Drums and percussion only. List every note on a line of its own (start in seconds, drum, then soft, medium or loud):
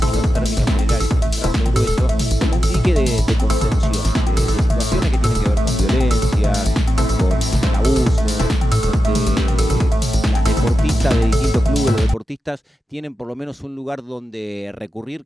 0.02 open hi-hat loud
0.02 mid tom medium
0.02 ride medium
0.02 tambourine medium
0.14 closed hi-hat medium
0.14 tambourine soft
0.24 kick loud
0.24 closed hi-hat medium
0.24 tambourine soft
0.35 closed hi-hat medium
0.35 mid tom medium
0.46 open hi-hat loud
0.46 ride medium
0.46 tambourine medium
0.57 snare soft
0.57 closed hi-hat medium
0.57 mid tom medium
0.57 tambourine soft
0.67 kick loud
0.67 snare loud
0.67 closed hi-hat medium
0.79 closed hi-hat medium
0.89 open hi-hat loud
0.89 mid tom medium
0.89 ride medium
0.89 tambourine medium
1.00 open hi-hat medium
1.00 tambourine soft
1.11 kick loud
1.11 closed hi-hat medium
1.11 mid tom medium
1.22 closed hi-hat medium
1.33 open hi-hat loud
1.33 ride medium
1.33 tambourine medium
1.44 closed hi-hat medium
1.44 mid tom medium
1.44 tambourine soft
1.54 kick loud
1.54 snare loud
1.54 closed hi-hat medium
1.54 tambourine soft
1.66 closed hi-hat medium
1.66 mid tom medium
1.76 open hi-hat loud
1.76 ride medium
1.76 tambourine medium
1.87 closed hi-hat medium
1.87 tambourine soft
1.98 kick loud
1.98 closed hi-hat medium
1.98 mid tom medium
1.98 tambourine soft
2.09 closed hi-hat medium
2.19 open hi-hat loud
2.19 mid tom loud
2.19 ride medium
2.19 tambourine medium
2.31 closed hi-hat medium
2.31 tambourine soft
2.41 kick loud
2.41 snare loud
2.41 closed hi-hat medium
2.53 closed hi-hat medium
2.53 mid tom medium
2.63 open hi-hat loud
2.63 ride medium
2.63 tambourine medium
2.74 closed hi-hat medium
2.74 mid tom loud
2.74 tambourine soft
2.85 kick loud
2.85 closed hi-hat medium
2.85 tambourine soft
2.96 closed hi-hat medium
3.06 open hi-hat loud
3.06 mid tom medium
3.06 ride medium
3.06 tambourine medium
3.18 closed hi-hat medium
3.18 tambourine soft
3.28 kick loud
3.28 snare loud
3.28 closed hi-hat medium
3.28 mid tom loud
3.28 tambourine soft
3.40 closed hi-hat medium
3.50 open hi-hat loud
3.50 ride medium
3.50 tambourine medium
3.61 closed hi-hat medium
3.61 mid tom medium
3.61 tambourine soft
3.72 kick loud
3.72 closed hi-hat medium
3.72 tambourine soft
3.83 closed hi-hat medium
3.83 mid tom medium
3.93 open hi-hat loud
3.93 ride medium
3.93 tambourine medium
4.05 snare soft
4.05 closed hi-hat medium
4.05 tambourine soft
4.15 kick loud
4.15 snare loud
4.15 closed hi-hat medium
4.15 mid tom medium
4.27 closed hi-hat medium
4.37 open hi-hat loud
4.37 mid tom loud
4.37 ride medium
4.37 tambourine medium
4.48 open hi-hat medium
4.48 tambourine soft
4.59 kick loud
4.59 closed hi-hat medium
4.59 tambourine soft
4.70 closed hi-hat medium
4.70 mid tom medium
4.80 open hi-hat loud
4.80 ride medium
4.80 tambourine medium
4.92 closed hi-hat medium
4.92 mid tom medium
4.92 tambourine soft
5.02 kick loud
5.02 snare loud
5.02 closed hi-hat medium
5.02 tambourine soft
5.13 closed hi-hat medium
5.24 open hi-hat loud
5.24 mid tom medium
5.24 ride medium
5.24 tambourine medium
5.35 closed hi-hat medium
5.35 tambourine soft
5.46 kick loud
5.46 closed hi-hat medium
5.46 tambourine soft
5.57 closed hi-hat medium
5.67 open hi-hat loud
5.67 mid tom medium
5.67 ride medium
5.67 tambourine medium
5.79 closed hi-hat medium
5.79 tambourine soft
5.89 kick loud
5.89 snare loud
5.89 closed hi-hat medium
5.89 mid tom loud
6.00 closed hi-hat medium
6.11 open hi-hat loud
6.11 ride medium
6.11 tambourine medium
6.22 closed hi-hat medium
6.22 mid tom medium
6.22 tambourine soft
6.32 kick loud
6.32 closed hi-hat medium
6.32 tambourine soft
6.44 closed hi-hat medium
6.44 mid tom loud
6.54 open hi-hat loud
6.54 ride medium
6.54 tambourine medium
6.66 closed hi-hat medium
6.66 tambourine soft
6.76 kick loud
6.76 snare loud
6.76 closed hi-hat medium
6.76 mid tom medium
6.76 tambourine soft
6.87 closed hi-hat medium
6.98 open hi-hat loud
6.98 mid tom loud
6.98 ride medium
6.98 tambourine medium
7.09 closed hi-hat medium
7.09 tambourine soft
7.19 kick loud
7.19 closed hi-hat medium
7.31 closed hi-hat medium
7.31 mid tom medium
7.41 open hi-hat loud
7.41 ride medium
7.41 tambourine medium
7.53 snare soft
7.53 closed hi-hat medium
7.53 mid tom loud
7.53 tambourine soft
7.63 kick loud
7.63 snare loud
7.63 closed hi-hat medium
7.74 closed hi-hat medium
7.85 open hi-hat loud
7.85 mid tom medium
7.85 ride medium
7.85 tambourine medium
7.96 open hi-hat medium
7.96 tambourine soft
8.06 kick loud
8.06 closed hi-hat medium
8.06 mid tom medium
8.06 tambourine soft
8.18 closed hi-hat medium
8.28 open hi-hat loud
8.28 ride medium
8.28 tambourine medium
8.40 closed hi-hat medium
8.40 mid tom medium
8.40 tambourine soft
8.50 kick loud
8.50 snare loud
8.50 closed hi-hat medium
8.61 closed hi-hat medium
8.61 mid tom medium
8.72 open hi-hat loud
8.72 ride medium
8.72 tambourine medium
8.83 closed hi-hat medium
8.83 tambourine soft
8.93 kick loud
8.93 closed hi-hat medium
8.93 mid tom medium
8.93 tambourine soft
9.05 closed hi-hat medium
9.15 open hi-hat loud
9.15 mid tom medium
9.15 ride medium
9.15 tambourine medium
9.27 closed hi-hat medium
9.27 tambourine soft
9.37 kick loud
9.37 snare loud
9.37 closed hi-hat medium
9.37 tambourine soft
9.48 closed hi-hat medium
9.48 mid tom medium
9.59 open hi-hat loud
9.59 ride medium
9.59 tambourine medium
9.70 closed hi-hat medium
9.70 mid tom medium
9.70 tambourine soft
9.80 kick loud
9.80 closed hi-hat medium
9.80 tambourine soft
9.92 closed hi-hat medium
10.02 open hi-hat loud
10.02 mid tom medium
10.02 ride medium
10.02 tambourine medium
10.13 closed hi-hat medium
10.13 tambourine soft
10.24 kick loud
10.24 snare loud
10.24 closed hi-hat medium
10.24 mid tom medium
10.35 closed hi-hat medium
10.46 open hi-hat loud
10.46 ride medium
10.46 tambourine medium
10.57 closed hi-hat medium
10.57 mid tom medium
10.57 tambourine soft
10.67 kick loud
10.67 closed hi-hat medium
10.67 tambourine soft
10.79 closed hi-hat medium
10.79 mid tom medium
10.89 kick medium
10.89 open hi-hat loud
10.89 ride medium
10.89 tambourine medium
11.00 snare soft
11.00 closed hi-hat medium
11.00 tambourine soft
11.11 kick loud
11.11 snare loud
11.11 closed hi-hat medium
11.11 mid tom medium
11.22 closed hi-hat medium
11.32 open hi-hat loud
11.32 mid tom medium
11.32 ride medium
11.32 tambourine medium
11.44 open hi-hat medium
11.44 tambourine soft
11.54 kick loud
11.54 closed hi-hat medium
11.66 closed hi-hat medium
11.66 mid tom medium
11.76 open hi-hat loud
11.76 ride medium
11.76 tambourine medium
11.87 closed hi-hat medium
11.87 mid tom medium
11.87 tambourine soft
11.98 kick loud
11.98 snare loud
11.98 closed hi-hat medium
11.98 tambourine soft
12.09 closed hi-hat medium